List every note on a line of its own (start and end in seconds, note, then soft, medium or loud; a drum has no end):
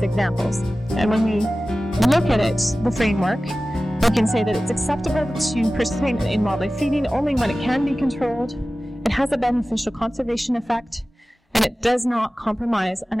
0.00 0.85 A#1 medium
0.00 0.87 A#2 medium
0.00 0.34 G3 medium
0.00 0.85 G3 soft
0.00 0.34 D4 medium
0.00 0.86 D4 soft
0.00 0.34 F4 medium
0.00 0.86 F4 soft
0.00 0.12 C5 medium
0.00 2.21 D5 medium
0.11 0.37 A#4 medium
0.11 closed hi-hat soft
0.11 shaker soft
0.37 0.71 G3 medium
0.37 0.72 D4 medium
0.37 0.72 F4 medium
0.37 cross-stick medium
0.37 closed hi-hat soft
0.37 shaker medium
0.63 kick medium
0.63 closed hi-hat soft
0.63 shaker soft
0.89 1.89 D#2 medium
0.89 1.91 D#3 soft
0.89 1.24 G3 soft
0.89 1.63 G3 soft
0.89 1.24 D4 soft
0.89 1.64 D4 soft
0.89 1.25 F4 soft
0.89 1.64 F4 medium
0.89 kick medium
0.89 closed hi-hat soft
0.89 shaker medium
1.15 cross-stick medium
1.15 closed hi-hat soft
1.15 shaker soft
1.40 closed hi-hat soft
1.40 shaker medium
1.44 1.91 F5 medium
1.66 2.15 G3 medium
1.66 2.15 D4 medium
1.66 2.16 F4 medium
1.66 kick soft
1.66 closed hi-hat soft
1.66 shaker soft
1.93 2.92 A#1 medium
1.93 2.94 A#2 medium
1.93 kick medium
1.93 cross-stick medium
1.93 closed hi-hat soft
1.93 shaker medium
1.97 2.20 D#5 medium
2.19 2.93 G3 medium
2.19 2.93 D4 medium
2.19 2.93 F4 medium
2.19 2.45 D5 medium
2.19 closed hi-hat soft
2.19 shaker soft
2.44 closed hi-hat soft
2.44 shaker medium
2.70 kick soft
2.70 closed hi-hat soft
2.70 shaker soft
2.96 3.97 D2 medium
2.96 3.98 D3 medium
2.96 3.99 F#3 soft
2.96 3.48 F#3 medium
2.96 3.99 C4 soft
2.96 3.49 C4 soft
2.96 3.49 D#4 medium
2.96 4.00 D#4 soft
2.96 kick medium
2.96 cross-stick medium
2.96 closed hi-hat soft
2.96 shaker medium
3.22 closed hi-hat soft
3.22 shaker soft
3.48 3.98 A5 medium
3.48 cross-stick medium
3.48 closed hi-hat soft
3.48 shaker medium
3.74 4.49 F#3 medium
3.74 4.50 C4 medium
3.74 4.50 D#4 medium
3.74 kick medium
3.74 closed hi-hat soft
3.74 shaker soft
4.00 5.03 A1 medium
4.00 5.05 A2 medium
4.00 4.25 F#3 soft
4.00 4.25 C4 soft
4.00 4.25 D#4 soft
4.00 4.28 G5 medium
4.00 kick medium
4.00 closed hi-hat soft
4.00 shaker medium
4.27 4.44 F#5 medium
4.27 closed hi-hat soft
4.27 shaker soft
4.53 5.03 F#3 medium
4.53 5.04 C4 medium
4.53 5.04 D#4 medium
4.53 cross-stick medium
4.53 closed hi-hat soft
4.53 shaker medium
4.80 kick soft
4.80 closed hi-hat soft
4.80 shaker soft
5.07 6.15 D2 medium
5.07 6.16 D3 medium
5.07 5.86 F#3 soft
5.07 5.86 C4 medium
5.07 5.87 D#4 medium
5.07 5.60 D#5 medium
5.07 kick medium
5.07 closed hi-hat soft
5.07 shaker medium
5.35 5.72 F#3 soft
5.35 5.72 C4 soft
5.35 5.73 D#4 soft
5.35 cross-stick medium
5.35 closed hi-hat soft
5.35 shaker soft
5.63 6.16 D5 medium
5.63 closed hi-hat soft
5.63 shaker medium
5.91 6.43 F#3 medium
5.91 6.44 C4 medium
5.91 6.44 D#4 medium
5.91 kick medium
5.91 closed hi-hat soft
5.91 shaker soft
6.19 7.33 A1 medium
6.19 7.33 A2 soft
6.19 6.49 C5 soft
6.19 kick medium
6.19 cross-stick medium
6.19 closed hi-hat soft
6.19 shaker medium
6.48 7.33 F#3 medium
6.48 7.33 C4 medium
6.48 7.33 D#4 medium
6.48 6.77 D5 medium
6.48 closed hi-hat soft
6.48 shaker soft
6.77 7.20 D#5 medium
6.77 closed hi-hat soft
6.77 shaker medium
7.07 kick soft
7.07 closed hi-hat soft
7.07 shaker soft
7.34 10.35 G1 medium
7.34 10.84 G2 soft
7.34 kick medium
7.34 crash soft
7.38 10.90 E3 medium
7.38 10.36 A#5 soft
7.38 shaker medium
7.45 10.95 A#3 medium
7.49 10.99 D4 medium